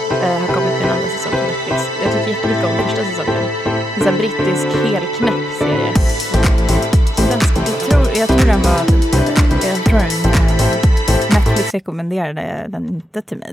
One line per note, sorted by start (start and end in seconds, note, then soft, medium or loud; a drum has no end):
0.00 5.94 A4 medium
0.00 5.94 B5 medium
0.10 0.21 C3 medium
0.10 0.21 C4 medium
0.10 0.21 E4 medium
0.10 0.21 G4 medium
0.10 0.21 B4 medium
0.10 0.21 C5 medium
0.48 0.81 C3 medium
0.48 0.81 C4 medium
0.48 0.81 E4 medium
0.48 0.81 G4 medium
0.48 0.58 G4 medium
0.48 0.81 B4 medium
0.48 0.81 C5 medium
0.83 0.94 C3 medium
0.83 0.95 C4 medium
0.83 0.95 E4 medium
0.83 0.94 G4 medium
0.83 0.95 B4 medium
0.83 0.95 C5 medium
1.32 1.43 C3 medium
1.32 1.43 C4 medium
1.32 1.43 E4 medium
1.32 1.43 G4 medium
1.32 1.43 B4 medium
1.32 1.43 C5 medium
1.70 1.79 C3 medium
1.70 1.79 C4 medium
1.70 1.79 E4 medium
1.70 1.79 G4 medium
1.70 1.79 B4 medium
1.70 1.79 C5 medium
2.05 2.16 A2 medium
2.05 2.16 C4 medium
2.05 2.16 E4 medium
2.05 2.16 G4 medium
2.05 2.16 A4 medium
2.05 2.16 C5 medium
2.43 2.76 A2 medium
2.43 2.76 C4 medium
2.43 2.76 E4 medium
2.43 2.76 G4 medium
2.43 2.76 A4 medium
2.43 2.76 C5 medium
2.78 2.90 A2 medium
2.78 2.90 C4 medium
2.78 2.90 E4 medium
2.78 2.90 G4 medium
2.78 2.90 A4 medium
2.78 2.90 C5 medium
3.27 3.38 A2 medium
3.27 3.38 C4 medium
3.27 3.38 E4 medium
3.27 3.38 G4 medium
3.27 3.38 A4 medium
3.27 3.38 C5 medium
3.65 3.74 A2 medium
3.65 3.74 C4 medium
3.65 3.74 E4 medium
3.65 3.74 G4 medium
3.65 3.74 A4 medium
3.65 3.74 C5 medium
4.00 4.12 D3 medium
4.00 4.12 C4 medium
4.00 4.12 D4 medium
4.00 4.12 F#4 medium
4.00 4.12 A4 medium
4.00 4.12 C5 medium
4.39 4.71 D3 medium
4.39 4.71 C4 medium
4.39 4.71 D4 medium
4.39 4.71 F#4 medium
4.39 4.71 A4 medium
4.39 4.71 C5 medium
4.74 4.85 D3 medium
4.74 4.85 C4 medium
4.74 4.85 D4 medium
4.74 4.85 F#4 medium
4.74 4.85 A4 medium
4.74 4.85 C5 loud
5.22 5.34 D3 medium
5.22 5.34 C4 medium
5.22 5.34 D4 medium
5.22 5.34 F#4 medium
5.22 5.34 A4 medium
5.22 5.34 B4 medium
5.61 5.69 D3 medium
5.61 5.69 C4 medium
5.61 5.69 D4 medium
5.61 5.69 F#4 medium
5.61 5.69 A4 medium
5.61 5.69 D5 loud
5.71 5.82 A2 medium
5.71 5.82 C4 medium
5.71 5.82 D4 medium
5.71 5.82 F#4 medium
5.71 5.82 A4 medium
5.71 5.82 B4 medium
5.95 6.04 A1 loud
5.95 6.07 A2 medium
5.95 6.07 C4 medium
5.95 6.07 E4 medium
5.95 6.07 G4 medium
5.95 6.07 A4 medium
5.95 11.70 A4 medium
5.95 6.07 C5 medium
5.95 11.70 B5 medium
5.95 kick loud
5.95 closed hi-hat medium
5.95 crash loud
6.09 closed hi-hat soft
6.20 open hi-hat loud
6.34 6.67 A1 loud
6.34 6.66 A2 medium
6.34 6.66 C4 medium
6.34 6.66 E4 medium
6.34 6.66 G4 medium
6.34 6.66 A4 medium
6.34 6.66 C5 medium
6.34 closed hi-hat soft
6.44 kick loud
6.44 clap loud
6.44 closed hi-hat medium
6.58 closed hi-hat soft
6.69 6.77 A1 loud
6.69 6.80 A2 medium
6.69 6.80 C4 medium
6.69 6.80 E4 medium
6.69 6.80 G4 medium
6.69 6.80 A4 medium
6.69 6.80 C5 loud
6.69 open hi-hat medium
6.82 closed hi-hat soft
6.93 kick loud
6.93 closed hi-hat medium
7.07 closed hi-hat soft
7.17 7.26 A1 loud
7.17 7.29 A2 medium
7.17 7.29 C4 medium
7.17 7.29 E4 medium
7.17 7.29 G4 medium
7.17 7.29 A4 medium
7.17 7.29 C5 medium
7.17 open hi-hat loud
7.31 closed hi-hat soft
7.42 kick loud
7.42 clap loud
7.42 closed hi-hat medium
7.56 7.62 A1 loud
7.56 7.64 C3 medium
7.56 7.64 C4 medium
7.56 7.64 E4 medium
7.56 7.64 G4 medium
7.56 7.64 A4 medium
7.56 7.64 C5 medium
7.56 closed hi-hat soft
7.66 7.75 A4 medium
7.66 open hi-hat medium
7.80 7.87 A4 medium
7.80 closed hi-hat soft
7.91 7.99 C2 loud
7.91 8.02 C3 medium
7.91 8.02 C4 medium
7.91 8.02 E4 medium
7.91 8.02 G4 medium
7.91 8.02 B4 medium
7.91 8.02 C5 loud
7.91 kick loud
7.91 closed hi-hat medium
8.04 closed hi-hat soft
8.15 open hi-hat loud
8.29 8.62 C2 loud
8.29 8.61 C3 medium
8.29 8.61 C4 medium
8.29 8.61 E4 medium
8.29 8.38 G4 medium
8.29 8.61 G4 medium
8.29 8.61 B4 medium
8.29 8.61 C5 medium
8.29 closed hi-hat soft
8.39 kick loud
8.39 clap loud
8.39 closed hi-hat medium
8.53 closed hi-hat soft
8.64 8.72 C2 loud
8.64 8.75 C3 medium
8.64 8.75 C4 medium
8.64 8.75 E4 medium
8.64 8.75 G4 medium
8.64 8.75 B4 medium
8.64 8.75 C5 loud
8.64 open hi-hat medium
8.78 9.11 E4 medium
8.78 closed hi-hat soft
8.88 kick loud
8.88 closed hi-hat medium
9.02 closed hi-hat soft
9.13 9.21 C2 loud
9.13 9.24 C3 medium
9.13 9.24 C4 medium
9.13 9.51 D4 medium
9.13 9.24 E4 medium
9.13 9.24 G4 medium
9.13 9.24 B4 medium
9.13 9.24 C5 medium
9.13 open hi-hat loud
9.26 closed hi-hat soft
9.37 kick loud
9.37 clap loud
9.37 closed hi-hat medium
9.51 9.57 C2 loud
9.51 9.59 C3 medium
9.51 9.59 C4 medium
9.51 9.59 E4 medium
9.51 9.59 G4 medium
9.51 9.59 B4 medium
9.51 9.59 C5 medium
9.51 closed hi-hat soft
9.61 open hi-hat medium
9.75 closed hi-hat soft
9.86 9.94 A1 loud
9.86 9.97 A2 medium
9.86 9.97 C4 medium
9.86 9.97 E4 medium
9.86 9.97 G4 medium
9.86 9.97 A4 medium
9.86 9.97 C5 loud
9.86 kick loud
9.86 closed hi-hat medium
10.00 closed hi-hat soft
10.10 open hi-hat loud
10.24 10.57 A1 loud
10.24 10.56 A2 medium
10.24 10.56 C4 medium
10.24 10.56 E4 medium
10.24 10.56 G4 medium
10.24 10.56 A4 medium
10.24 10.56 C5 medium
10.24 closed hi-hat soft
10.35 kick loud
10.35 clap loud
10.35 closed hi-hat medium
10.48 closed hi-hat soft
10.59 10.67 A1 loud
10.59 10.70 A2 medium
10.59 10.70 C4 medium
10.59 10.70 E4 medium
10.59 10.70 G4 medium
10.59 10.70 A4 medium
10.59 10.70 C5 loud
10.59 open hi-hat loud
10.73 closed hi-hat soft
10.83 kick loud
10.83 closed hi-hat medium
10.97 closed hi-hat soft
11.08 11.16 A1 loud
11.08 11.19 A2 medium
11.08 11.19 C4 medium
11.08 11.19 E4 medium
11.08 11.19 G4 medium
11.08 11.19 A4 medium
11.08 11.19 C5 medium
11.08 open hi-hat loud
11.22 closed hi-hat soft
11.32 kick loud
11.32 clap loud
11.32 closed hi-hat medium
11.46 11.52 A2 loud
11.46 11.55 A2 medium
11.46 11.55 C4 medium
11.46 11.55 E4 medium
11.46 11.55 G4 medium
11.46 11.55 A4 medium
11.46 11.55 C5 medium
11.46 closed hi-hat soft
11.56 open hi-hat loud